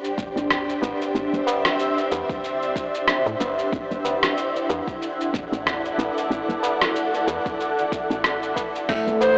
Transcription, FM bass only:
0.18 E1
0.36 A1
0.82 A1
1.15 A1
1.33 E1
2.12 E2
3.26 A2
3.40 G1
3.73 A1
3.91 E1
4.70 E2
5.34 E1
5.52 A1
5.98 A1
6.30 A1
6.49 E1
7.28 E2
8.10 A1
8.89 A1
9.07 E1

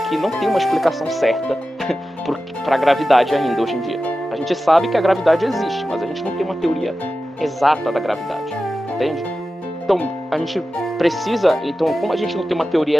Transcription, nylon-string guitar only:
Already playing: F3 F4
0.31 C3
0.69 C4
1.06 E4
1.43 C4
1.81 F2
2.18 A3
2.55 C4
2.92 A3
3.29 D3
3.66 F4
4.05 A4
4.41 F4
4.78 A#2
5.14 A#3 D4 F4
5.53 F2
5.90 D4 F4 A#4
6.27 F2
6.65 C4 F4 A4
7.02 C3
7.39 C4 F4 A4
7.77 D3
8.13 D4 F4 A4
8.50 A2
8.87 D4 F4 A4
9.25 F3
9.62 C4 F4 A4
9.99 C3
10.37 C4 F4 A4
10.75 A#2
11.12 A#3 D4 F4
11.49 F2
11.87 D4 F4 A#4
12.24 F2
12.60 C4 F4 A4

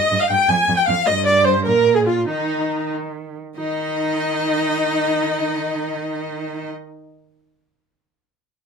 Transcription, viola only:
Already playing: D#5
0.21 F5
0.30 G5
0.49 G#5
0.77 G5
0.87 F5
1.06 D#5
1.25 D5
1.44 C5
1.65 A#4
1.94 G#4
2.06 F4
2.27 D#4
3.57 D#4

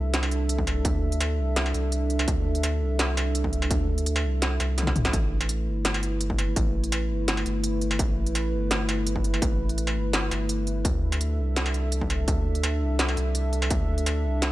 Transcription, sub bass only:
Already playing: C2
0.85 D2
1.39 C2
1.74 C2
2.28 D2
2.81 C2
3.71 D2
4.24 C2
4.60 C2
5.13 A1
5.67 G1
6.56 A1
7.10 G1
7.46 G1
7.99 A1
8.53 G1
9.42 A1
9.96 G1
10.31 G1
10.85 D2
11.38 C2
12.28 D2
12.81 C2
13.17 C2
13.71 D2
14.24 C2

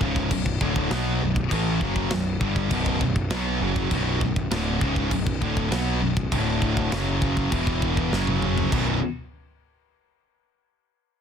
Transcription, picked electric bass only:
0.01 C#1
0.31 B0
0.61 D1
0.91 B1
1.22 B0
1.51 A1
1.81 F#1
2.12 B0
2.41 G1
2.71 B0
3.01 B0
3.31 B1
3.60 F#1
3.91 B0
4.21 B0
4.51 D1
4.81 C#1
5.11 B0
5.42 D1
5.71 B1
6.02 B0
6.32 D1
6.92 F#1
7.52 E1
8.12 F#1
8.72 B0

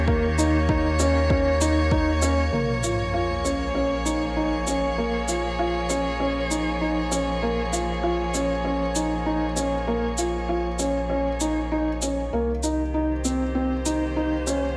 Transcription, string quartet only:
Already playing: D#3 A#3 G4 C#5
2.53 F3
3.10 G#4
12.32 D#3
12.62 G4
12.89 A#3
13.10 C5

